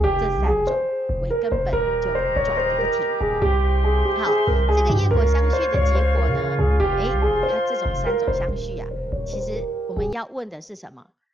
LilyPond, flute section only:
\new Staff \with { instrumentName = "Flute section" } { \time 4/4 \key f \minor \tempo 4 = 142 << { r1 | <bes' ees'' bes''>1 | <c'' e'' c'''>1 | <des'' f'' des'''>1 |
<c'' f'' c'''>1 | <bes' ees'' bes''>1 | } \\ { r1 | g'1~ | g'1 | f'1~ |
f'1 | g'1 | } >> }